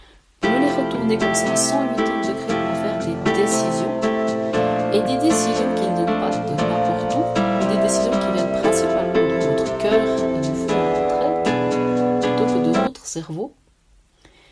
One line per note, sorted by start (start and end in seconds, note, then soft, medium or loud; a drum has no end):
0.43 0.91 F1 medium
0.43 1.43 F3 soft
0.43 0.94 A3 soft
0.43 0.94 E4 soft
0.43 0.94 G4 soft
0.43 shaker medium
0.68 shaker soft
0.95 1.42 F1 medium
1.20 1.93 A3 soft
1.20 1.93 E4 medium
1.20 1.93 G4 medium
1.20 shaker soft
1.46 2.19 C2 medium
1.46 2.46 C3 soft
1.46 shaker soft
1.72 shaker soft
1.97 2.30 A3 soft
1.97 2.30 E4 soft
1.97 2.30 G4 medium
1.97 shaker soft
2.23 2.47 F1 medium
2.23 shaker soft
2.49 2.96 F1 medium
2.49 3.48 F3 soft
2.49 2.99 A3 soft
2.49 2.99 E4 soft
2.49 3.00 G4 soft
2.49 shaker medium
2.74 shaker soft
3.00 3.47 F1 medium
3.00 shaker soft
3.25 3.98 A3 medium
3.25 3.98 E4 medium
3.25 3.98 G4 medium
3.25 shaker medium
3.51 4.24 C2 medium
3.51 4.51 C3 medium
3.51 shaker medium
3.77 shaker soft
4.02 4.49 A3 soft
4.02 4.49 E4 soft
4.02 4.50 G4 soft
4.02 shaker soft
4.27 4.51 A1 medium
4.27 shaker medium
4.50 5.01 A#1 medium
4.50 5.53 A#2 soft
4.50 5.04 F3 soft
4.50 5.04 A3 soft
4.50 5.04 D4 soft
4.50 6.52 A4 soft
4.50 6.54 C5 soft
4.50 6.54 D5 soft
4.50 shaker medium
4.56 6.56 F5 medium
4.79 shaker soft
5.05 5.52 A#1 medium
5.30 6.03 F3 medium
5.30 6.03 A3 medium
5.30 6.03 D4 medium
5.30 shaker medium
5.56 6.28 F2 medium
5.56 6.56 F2 soft
5.56 shaker soft
5.82 shaker soft
6.07 6.40 F3 soft
6.07 6.40 A3 soft
6.07 6.40 D4 medium
6.32 6.56 A#1 medium
6.32 shaker medium
6.57 7.06 A#1 medium
6.57 7.58 A#2 soft
6.57 7.09 F3 soft
6.57 7.09 A3 soft
6.57 7.10 D4 medium
6.57 6.81 A4 medium
6.57 6.82 C5 soft
6.57 6.83 D5 soft
6.57 6.84 F5 medium
6.57 shaker medium
6.82 7.60 A4 soft
6.82 7.60 C5 soft
6.82 7.60 D5 soft
6.82 7.61 F5 soft
6.82 shaker soft
7.10 7.58 A#1 medium
7.10 shaker soft
7.35 8.08 G3 medium
7.35 8.08 A#3 medium
7.35 8.08 E4 medium
7.35 shaker medium
7.58 8.34 C2 medium
7.58 8.60 C3 medium
7.58 8.59 G4 soft
7.58 8.61 A#4 soft
7.58 8.62 D5 soft
7.58 shaker soft
7.64 8.63 E5 medium
7.87 shaker soft
8.12 8.59 G3 soft
8.12 8.59 A#3 soft
8.12 8.59 E4 medium
8.12 shaker soft
8.38 8.62 C2 medium
8.38 shaker medium
8.61 9.37 F2 medium
8.61 9.63 F3 soft
8.61 8.96 C4 soft
8.61 8.96 E4 medium
8.61 10.63 G4 medium
8.61 10.64 A4 soft
8.61 8.97 A4 soft
8.61 10.65 C5 soft
8.61 shaker medium
8.66 10.66 E5 medium
8.89 shaker soft
9.14 9.65 C4 medium
9.14 9.66 E4 soft
9.14 9.66 A4 medium
9.41 9.64 C2 medium
9.41 shaker soft
9.66 10.14 C2 medium
9.66 10.66 C3 medium
9.66 shaker medium
9.91 10.64 C4 medium
9.91 10.64 E4 soft
9.91 10.64 A4 medium
9.91 shaker soft
10.17 10.69 F2 medium
10.17 shaker soft
10.43 shaker medium
10.65 11.68 E3 soft
10.65 11.19 B3 soft
10.65 11.20 D4 medium
10.65 11.92 G#4 medium
10.65 11.93 B4 soft
10.65 shaker medium
10.69 11.42 E2 loud
10.69 11.20 G#4 medium
10.69 11.95 D5 soft
10.69 11.96 F#5 medium
10.95 shaker soft
11.45 11.69 B1 medium
11.45 12.18 B3 medium
11.45 12.18 D4 medium
11.45 12.19 G#4 medium
11.45 shaker medium
11.71 12.19 B1 medium
11.71 12.71 B2 medium
11.71 shaker medium
11.96 12.73 G#4 soft
11.96 12.74 B4 soft
11.96 12.74 D5 soft
11.96 12.75 F#5 soft
11.96 shaker soft
12.21 12.75 B1 medium
12.21 12.57 B3 medium
12.21 12.57 D4 medium
12.21 12.57 G#4 medium
12.21 shaker soft
12.48 shaker medium
12.71 12.87 A1 medium
12.71 12.87 A2 soft
12.71 12.87 G3 soft
12.71 12.87 C4 medium
12.71 12.87 E4 medium
12.71 12.87 A4 medium
12.71 12.87 C5 soft
12.71 12.87 E5 soft
12.71 shaker medium
12.77 12.87 G5 medium